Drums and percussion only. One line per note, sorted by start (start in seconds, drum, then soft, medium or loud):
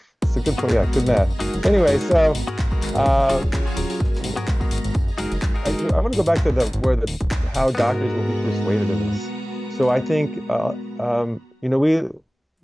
0.22 kick loud
0.22 closed hi-hat medium
0.22 tambourine soft
0.37 tambourine soft
0.46 open hi-hat loud
0.46 tambourine loud
0.59 closed hi-hat medium
0.59 tambourine soft
0.69 kick loud
0.69 clap loud
0.69 closed hi-hat medium
0.69 tambourine soft
0.83 kick medium
0.83 tambourine soft
0.93 open hi-hat loud
0.93 tambourine medium
1.00 closed hi-hat medium
1.06 closed hi-hat medium
1.06 tambourine soft
1.17 kick loud
1.17 closed hi-hat medium
1.17 tambourine medium
1.31 tambourine soft
1.40 open hi-hat loud
1.40 tambourine medium
1.54 closed hi-hat medium
1.54 tambourine soft
1.63 kick loud
1.63 clap loud
1.63 closed hi-hat medium
1.63 tambourine medium
1.78 tambourine soft
1.87 open hi-hat loud
1.87 tambourine loud
2.01 closed hi-hat medium
2.01 tambourine soft
2.11 kick loud
2.11 closed hi-hat medium
2.11 tambourine medium
2.25 tambourine soft
2.35 open hi-hat loud
2.35 tambourine medium
2.48 closed hi-hat medium
2.59 kick loud
2.59 clap loud
2.59 closed hi-hat medium
2.59 tambourine medium
2.71 kick medium
2.71 tambourine soft
2.82 clap soft
2.82 open hi-hat loud
2.82 tambourine medium
2.89 closed hi-hat medium
2.95 closed hi-hat medium
2.95 tambourine soft
3.06 kick loud
3.06 closed hi-hat medium
3.06 tambourine medium
3.20 tambourine soft
3.30 open hi-hat loud
3.30 tambourine medium
3.42 kick medium
3.42 tambourine soft
3.53 kick loud
3.53 clap loud
3.53 closed hi-hat medium
3.53 tambourine medium
3.67 tambourine soft
3.77 open hi-hat loud
3.77 tambourine medium
3.90 open hi-hat medium
3.90 tambourine soft
4.00 kick loud
4.00 closed hi-hat medium
4.00 tambourine medium
4.14 tambourine soft
4.24 open hi-hat loud
4.24 tambourine loud
4.37 closed hi-hat soft
4.37 tambourine soft
4.48 kick loud
4.48 clap loud
4.48 closed hi-hat medium
4.48 tambourine medium
4.61 kick medium
4.61 tambourine soft
4.71 open hi-hat loud
4.71 tambourine loud
4.78 closed hi-hat medium
4.84 closed hi-hat medium
4.84 tambourine soft
4.94 kick loud
4.94 closed hi-hat medium
4.94 tambourine medium
5.08 tambourine soft
5.18 open hi-hat loud
5.18 tambourine loud
5.32 closed hi-hat medium
5.32 tambourine soft
5.42 kick loud
5.42 clap loud
5.42 closed hi-hat medium
5.42 tambourine medium
5.55 tambourine soft
5.66 open hi-hat loud
5.66 tambourine medium
5.78 closed hi-hat soft
5.78 tambourine soft
5.89 kick loud
5.89 closed hi-hat medium
6.13 open hi-hat loud
6.26 closed hi-hat soft
6.36 kick loud
6.36 clap loud
6.36 closed hi-hat medium
6.50 kick medium
6.60 clap soft
6.60 open hi-hat loud
6.67 closed hi-hat medium
6.73 closed hi-hat soft
6.84 kick loud
6.84 closed hi-hat medium
7.07 open hi-hat loud
7.21 kick medium
7.21 closed hi-hat medium
7.31 kick loud
7.31 clap loud
7.31 closed hi-hat medium
7.54 open hi-hat loud
7.68 open hi-hat medium
7.78 snare loud
7.78 clap medium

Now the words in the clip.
It's a good point. Yeah, good math. Anyway, so uh, I I want to go back to the where the how doctors will be persuaded of this. So I think, uh, um, you know, we